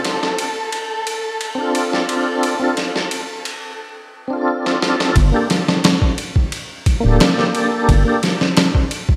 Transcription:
Already playing: A4
0.04 snare, ride
0.23 snare
0.38 ride
0.72 ride
1.07 ride
1.41 ride
1.55 C4 D4
1.60 F4 A4
1.75 ride
1.93 snare
2.09 ride
2.43 ride
2.59 C4 D4 F4
2.64 A4
2.77 snare, ride
2.96 snare
3.11 ride
3.45 ride
4.28 C4 D4
4.33 F4 A4
4.66 snare
4.82 snare
5.00 snare
5.16 G1, kick, ride
5.32 A#3 D4 G4
5.36 A4
5.50 snare, ride
5.68 snare
5.84 snare, ride
6.02 kick
6.18 ride
6.36 kick
6.52 ride
6.86 kick, ride
7.00 A#3 D4
7.05 D1 G4 A4
7.20 snare, ride
7.39 snare
7.55 ride
7.89 G1, kick, ride
8.05 A#3 D4 G4
8.09 A4
8.23 snare, ride
8.41 snare
8.57 snare, ride
8.75 kick
8.91 ride
9.09 kick

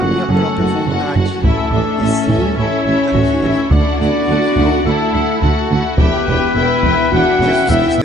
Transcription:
Already playing: F#3 F#4
0.00 F#1 F#2 A3 C#4 A4 F#5
0.29 F#1 F#2 A3 C#4 A4 F#5
0.57 F#1 F#2 C#4 F#4 A4
0.61 F#5
0.86 F#1 F#2 C#4 A4 F#5
1.15 F#1 F#2 C#4 A4 F#5
1.43 A1 A2 A3 C#4 E4 A4 E5, taiko
1.47 A4
1.70 A1 A2 C#4 D4 E5
1.74 A4
2.00 A1 A2 C#4 A4 E5
2.28 A1 A2 E5, taiko
2.34 C#4 A4
2.56 A1 A2 C#4 E4 A4 C#5 E5
2.85 A1 A2 E5
2.89 C#4 A4
3.13 A1 A2 F#4 E5, taiko
3.17 C#4 A4
3.42 A1 A2 C#4 E4 A4 E5
3.70 D2 D4 D5 F#5, taiko
3.74 E4 A4
3.99 D2 E4 F#4 A4 F#5
4.28 D2 E4 A4 F#5
4.56 D2 E4 A4 F#5, taiko
4.84 D2 A3 E4 A4 F#5
5.12 D2 E4 A4 F#5
5.40 D2 E4 F#4 A4 F#5, taiko
5.70 D2 E4 A4 F#5
5.98 E1 E2 B3 E4 G4 B4 E5 G5, taiko
6.27 E1 E2 E4 E5 G5
6.54 E1 E2 E4 E5 G5
6.83 E1 E2 E4 E5 G5, taiko
7.11 E1 E2 D4 E4 F#4 E5 F#5 G5
7.40 E1 E2 C#4 E4 E5 G5
7.68 E1 E2 B3 E4 E5 G5, taiko
7.97 E1 E2 E4 E5

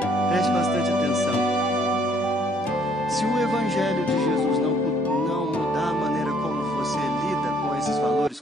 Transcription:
Already playing: G3 B3 D4 G4
0.00 G2 F#3 B4 D5 F#5
0.44 B3
0.68 E5
0.84 E5
0.90 D5
1.33 B3 D4 F#4 F#5
1.62 G5
1.69 F#5
1.78 E5
1.86 F#5
2.23 G5
2.67 D2 F#3 D4 C5 A5
3.12 C4
4.07 A3 C4 F#4
4.18 B5
4.28 A5
4.39 G5
4.49 A5
5.05 F#4 B5
5.51 D2 F#3 D4 F#4 A4 D5
5.56 A5
6.26 C6
6.50 B5
6.54 C6
6.62 B5
6.94 D4 A5
7.63 G5
7.86 A3 F#5

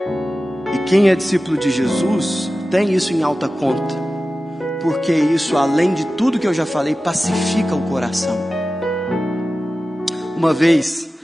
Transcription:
Already playing: A4 C#5
0.06 D#2 C#3 A3 F#4
0.66 C#4 F#4 A4
1.57 B4
1.82 G#2 F#3
1.89 A3 C4 D#4 F#4 C5
2.78 A4
3.00 G#4
3.22 F#4
3.44 D#4
3.65 C#3 E3 B3
3.69 E4 G#4
4.60 B4
4.90 C#5
5.20 A4
5.47 B3 C#4 E4
5.52 G#4
6.08 G#4
6.39 B4
6.69 C#5
6.98 D#5
7.23 F#2
7.27 F#3 A3
7.32 E4 A4
8.22 C#5
8.51 D#5
8.82 B4
9.07 B2 F#3 A3
9.11 D#4 A4
9.99 F#4
10.22 A4
10.44 B4
10.67 C#5

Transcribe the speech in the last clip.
E quem é discípulo de Jesus tem isso em alta conta, porque isso, além de tudo que eu já falei, pacifica o coração. Uma vez